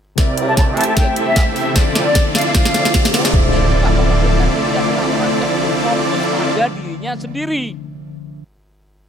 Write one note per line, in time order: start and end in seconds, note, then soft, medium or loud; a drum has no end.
0.16 0.79 C2 medium
0.16 0.72 C3 medium
0.16 3.30 C3 medium
0.16 1.74 E3 medium
0.16 0.73 C4 medium
0.16 0.74 E4 medium
0.16 0.74 G4 medium
0.16 0.73 A#4 medium
0.16 0.74 A#4 medium
0.16 0.73 D5 medium
0.16 0.74 D5 medium
0.16 kick medium
0.16 snare soft
0.16 closed hi-hat medium
0.16 riser medium
0.20 0.74 E5 medium
0.37 closed hi-hat medium
0.49 0.54 A5 medium
0.57 0.64 A5 medium
0.57 kick medium
0.57 snare medium
0.57 closed hi-hat medium
0.75 1.74 A1 medium
0.75 1.75 G3 medium
0.75 1.71 A3 medium
0.75 3.31 A3 medium
0.75 1.72 C4 medium
0.75 1.75 E4 medium
0.75 1.72 E4 medium
0.75 1.72 G4 medium
0.75 1.72 A4 medium
0.75 1.72 C5 medium
0.75 1.72 E5 loud
0.75 1.73 E5 medium
0.75 1.73 G5 loud
0.75 0.84 A5 medium
0.75 closed hi-hat soft
0.81 closed hi-hat medium
0.84 closed hi-hat medium
0.88 0.94 A5 medium
0.97 1.15 G5 medium
0.97 kick medium
0.97 snare medium
0.97 closed hi-hat medium
1.16 closed hi-hat medium
1.27 1.45 E5 medium
1.36 kick loud
1.36 snare medium
1.36 closed hi-hat medium
1.56 open hi-hat medium
1.73 3.32 D1 loud
1.73 3.29 D3 medium
1.73 3.30 F3 medium
1.73 3.32 F3 medium
1.73 3.30 C4 medium
1.73 3.29 D4 medium
1.73 3.32 D4 medium
1.73 3.30 E4 medium
1.73 3.30 F4 medium
1.73 3.30 A4 medium
1.73 3.30 C5 medium
1.73 3.30 D5 loud
1.73 3.31 D5 medium
1.73 kick loud
1.73 snare medium
1.73 closed hi-hat medium
1.95 snare medium
1.95 closed hi-hat medium
2.06 2.24 D5 medium
2.15 kick loud
2.15 snare medium
2.15 closed hi-hat medium
2.35 2.42 F5 medium
2.35 snare medium
2.35 closed hi-hat soft
2.38 closed hi-hat medium
2.41 closed hi-hat medium
2.46 2.52 F5 medium
2.55 3.11 F5 medium
2.55 kick loud
2.55 snare medium
2.55 closed hi-hat medium
2.65 snare medium
2.74 snare loud
2.74 closed hi-hat medium
2.85 snare medium
2.94 kick loud
2.94 snare loud
2.94 closed hi-hat medium
3.05 snare medium
3.14 snare loud
3.14 open hi-hat medium
3.25 snare medium
3.31 4.48 D1 loud
3.31 6.52 C3 medium
3.31 6.49 D3 medium
3.31 6.52 F3 medium
3.31 6.52 A3 medium
3.31 6.52 C4 medium
3.31 6.50 D4 medium
3.31 6.52 D4 medium
3.31 6.52 E4 medium
3.31 6.52 F4 medium
3.31 6.52 A4 medium
3.31 6.52 D5 medium
3.31 kick loud
3.31 impact medium
3.35 6.53 C5 medium
3.35 6.55 E5 medium